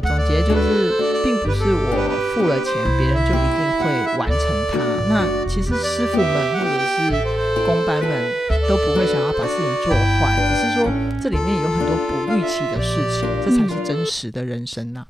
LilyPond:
<<
  \new Staff \with { instrumentName = "Accordion" } { \time 3/4 \key d \mixolydian \tempo 4 = 128 fis''16 d''8. b'8. c''16 d''16 d''8. | b'16 a'8. b'16 b'8. b'8 c''8~ | c''8 e''8 e''4 fis''8 e''8 | d''4 d''4. r8 |
b'16 d''8. e''8. fis''16 g''16 g''8. | e''16 c''16 c''4. r4 | e''16 d''8. b'8. c''16 d''4 | g''2 r4 |
\key d \minor a'2 f''16 e''8. | d''4 r2 | }
  \new Staff \with { instrumentName = "Clarinet" } { \time 3/4 \key d \mixolydian a'2. | g'2. | e'2. | a'4. r8 fis'4 |
g'2. | a'2 b'4 | a'2 fis'4 | e'4 d'4 cis'4 |
\key d \minor f'2. | g'2 f'8 a'8 | }
  \new Staff \with { instrumentName = "Steel-string acoustic guitar" } { \time 3/4 \key d \mixolydian r4 <a d' fis'>8 r8 <a d' fis'>8 r8 | r4 <b d' g'>8 r8 <b d' g'>8 r8 | r4 <c' e' g'>8 r8 <c' e' g'>8 r8 | r4 <a d' fis'>8 r8 <a d' fis'>8 r8 |
r4 <b e' g'>8 r8 <b e' g'>8 r8 | r4 <c' e' a'>8 r8 <c' e' a'>8 r8 | r4 <d' fis' a'>8 r8 <d' fis' a'>8 r8 | r4 <d' g' b'>8 r8 <cis' e' a'>8 r8 |
\key d \minor r4 <d' f' a'>8 r8 <d' f' a'>8 r8 | r4 <d' f' bes'>8 r8 <d' f' bes'>8 r8 | }
  \new Staff \with { instrumentName = "Upright bass" } { \clef bass \time 3/4 \key d \mixolydian d,2 r4 | g,,2 r4 | c,2 r4 | d,4. a,,8 fis,,8 e,,8 |
e,2 r4 | a,,2 r4 | d,2 r4 | g,,2 a,,4 |
\key d \minor d,2 r4 | bes,,2 r4 | }
>>